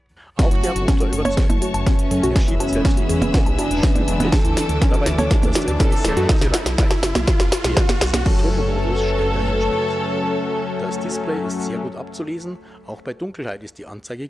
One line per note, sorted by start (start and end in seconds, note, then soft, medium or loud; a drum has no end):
0.39 6.34 F#2 medium
0.39 6.34 C#3 medium
0.39 0.73 F#3 medium
0.39 0.73 A3 medium
0.39 0.73 C#4 medium
0.39 1.03 F#4 loud
0.39 2.34 F#4 medium
0.39 0.49 F#4 medium
0.39 6.29 B4 medium
0.39 2.34 C#5 medium
0.39 2.34 A5 medium
0.39 2.34 C#6 medium
0.39 kick loud
0.39 snare soft
0.39 closed hi-hat medium
0.39 riser medium
0.51 0.61 F#1 medium
0.51 0.58 E4 medium
0.51 closed hi-hat medium
0.63 6.29 E5 medium
0.63 0.74 A5 medium
0.63 open hi-hat loud
0.76 0.86 F#1 medium
0.76 2.08 F#3 medium
0.76 2.08 A3 medium
0.76 2.08 C#4 medium
0.76 closed hi-hat medium
0.88 0.95 C#4 loud
0.88 kick loud
0.88 snare medium
0.88 closed hi-hat medium
0.88 low woodblock soft
1.00 1.07 F#4 medium
1.00 closed hi-hat medium
1.13 1.23 F#1 medium
1.13 1.20 A4 medium
1.13 open hi-hat loud
1.17 2.36 A5 medium
1.25 1.35 F#1 medium
1.25 1.35 C#5 loud
1.25 open hi-hat medium
1.25 percussion blips medium
1.37 1.48 G#4 medium
1.37 kick loud
1.37 snare medium
1.37 closed hi-hat medium
1.50 1.60 F#1 medium
1.50 1.57 E4 medium
1.50 closed hi-hat medium
1.50 percussion blips medium
1.62 1.72 F#4 medium
1.62 open hi-hat loud
1.74 1.84 F#1 medium
1.74 1.81 A5 medium
1.74 closed hi-hat medium
1.74 low woodblock soft
1.86 2.50 C#4 loud
1.86 1.93 C#4 medium
1.86 2.50 C#4 medium
1.86 kick loud
1.86 snare medium
1.86 closed hi-hat medium
1.99 closed hi-hat medium
2.11 2.21 F#2 loud
2.11 2.33 F#3 medium
2.11 2.33 A3 medium
2.11 2.33 C#4 loud
2.11 2.18 A4 medium
2.11 open hi-hat loud
2.23 2.34 B1 medium
2.23 2.34 F#4 loud
2.23 closed hi-hat medium
2.36 2.70 E3 medium
2.36 2.70 G#3 medium
2.36 2.70 B3 medium
2.36 4.30 G#4 medium
2.36 6.25 E5 medium
2.36 2.43 G#5 loud
2.36 4.30 B5 medium
2.36 6.25 E6 medium
2.36 kick loud
2.36 snare medium
2.36 closed hi-hat medium
2.48 2.58 E1 medium
2.48 2.55 E4 medium
2.48 6.29 G#5 medium
2.48 closed hi-hat medium
2.60 3.49 C#4 loud
2.60 2.71 F#4 medium
2.60 open hi-hat loud
2.60 low woodblock medium
2.73 2.83 E1 medium
2.73 4.05 E3 medium
2.73 4.05 G#3 medium
2.73 4.05 B3 medium
2.73 2.79 G#5 medium
2.73 closed hi-hat medium
2.85 2.92 C#4 loud
2.85 kick loud
2.85 snare medium
2.85 closed hi-hat medium
2.97 3.01 F#4 medium
2.97 closed hi-hat medium
3.09 3.20 E2 medium
3.09 3.16 G#4 medium
3.09 open hi-hat loud
3.22 3.32 E1 medium
3.22 open hi-hat medium
3.22 percussion blips medium
3.34 3.41 F#5 medium
3.34 kick loud
3.34 snare medium
3.34 closed hi-hat medium
3.46 3.57 B1 medium
3.46 3.53 E4 medium
3.46 open hi-hat medium
3.46 low woodblock soft
3.59 4.32 D4 medium
3.59 4.34 D4 loud
3.59 3.69 F#4 medium
3.59 open hi-hat loud
3.71 3.81 E1 medium
3.71 3.78 G#5 medium
3.71 closed hi-hat medium
3.83 3.90 C#4 loud
3.83 kick loud
3.83 snare medium
3.83 closed hi-hat medium
3.96 closed hi-hat medium
3.96 percussion blips medium
4.08 4.18 E1 medium
4.08 4.29 E3 medium
4.08 4.29 G#3 medium
4.08 4.29 B3 loud
4.08 open hi-hat loud
4.20 4.30 E1 medium
4.20 4.24 F#5 medium
4.20 closed hi-hat medium
4.20 percussion blips medium
4.32 4.66 E3 medium
4.32 4.66 A3 medium
4.32 4.66 D4 medium
4.32 4.43 F#4 medium
4.32 4.96 A4 loud
4.32 6.27 A4 medium
4.32 6.27 D6 medium
4.32 kick loud
4.32 snare medium
4.32 closed hi-hat medium
4.32 low woodblock medium
4.45 4.55 D2 medium
4.45 4.52 E4 medium
4.45 closed hi-hat medium
4.57 4.67 A5 medium
4.57 snare medium
4.57 open hi-hat loud
4.69 4.79 D2 medium
4.69 6.02 E3 medium
4.69 6.02 A3 medium
4.69 6.02 D4 medium
4.69 closed hi-hat medium
4.82 4.89 C#4 loud
4.82 kick loud
4.82 snare medium
4.82 closed hi-hat medium
4.94 5.01 F#4 medium
4.94 closed hi-hat medium
5.06 5.16 D2 medium
5.06 5.13 A4 medium
5.06 snare medium
5.06 open hi-hat loud
5.18 5.29 D2 medium
5.18 5.29 C#5 loud
5.18 open hi-hat medium
5.18 percussion blips medium
5.18 low woodblock medium
5.31 5.41 G#4 medium
5.31 kick loud
5.31 snare medium
5.31 closed hi-hat medium
5.43 5.53 D2 medium
5.43 5.50 E4 medium
5.43 closed hi-hat medium
5.43 percussion blips medium
5.55 5.66 F#4 medium
5.55 snare medium
5.55 open hi-hat loud
5.68 5.78 D2 medium
5.68 5.75 A5 medium
5.68 closed hi-hat medium
5.80 5.87 C#4 loud
5.80 6.29 A4 loud
5.80 kick loud
5.80 snare medium
5.80 closed hi-hat medium
5.92 closed hi-hat medium
6.05 6.15 D1 medium
6.05 6.26 E3 medium
6.05 6.26 A3 medium
6.05 6.26 D4 loud
6.05 6.11 A4 medium
6.05 snare medium
6.05 open hi-hat loud
6.05 low woodblock soft
6.17 6.27 F#2 medium
6.17 6.27 F#4 loud
6.17 closed hi-hat medium
6.29 kick loud
6.29 snare loud
6.29 closed hi-hat medium
6.41 6.52 B1 medium
6.41 snare medium
6.41 closed hi-hat medium
6.54 snare loud
6.54 open hi-hat loud
6.66 6.76 B1 medium
6.66 snare medium
6.66 closed hi-hat medium
6.78 kick loud
6.78 snare loud
6.78 closed hi-hat medium
6.91 snare medium
6.91 closed hi-hat medium
6.91 low woodblock medium
7.03 7.13 F#1 medium
7.03 snare loud
7.03 open hi-hat loud
7.15 7.25 B1 medium
7.15 snare medium
7.15 open hi-hat medium
7.15 percussion blips medium
7.27 kick loud
7.27 snare loud
7.27 closed hi-hat medium
7.40 7.50 F#1 medium
7.40 snare medium
7.40 open hi-hat medium
7.52 snare loud
7.52 open hi-hat loud
7.64 7.75 B1 medium
7.64 snare medium
7.64 closed hi-hat medium
7.77 kick loud
7.77 snare loud
7.77 closed hi-hat medium
7.77 low woodblock medium
7.89 snare loud
7.89 closed hi-hat medium
7.89 percussion blips medium
8.01 8.12 B1 medium
8.01 snare loud
8.01 open hi-hat loud
8.14 8.24 B1 medium
8.14 snare loud
8.14 closed hi-hat medium
8.14 percussion blips medium
8.26 9.69 F#1 medium
8.26 11.82 F#2 medium
8.26 11.82 C#3 medium
8.26 11.82 F#3 medium
8.26 11.82 A3 medium
8.26 11.82 C#4 loud
8.26 11.82 F#4 medium
8.26 8.49 F#4 loud
8.26 11.82 A4 loud
8.26 11.82 A4 medium
8.26 11.82 A4 loud
8.26 11.82 B4 medium
8.26 11.82 C#5 medium
8.26 kick loud
8.26 crash medium
8.33 11.89 E5 medium
8.41 11.96 A5 medium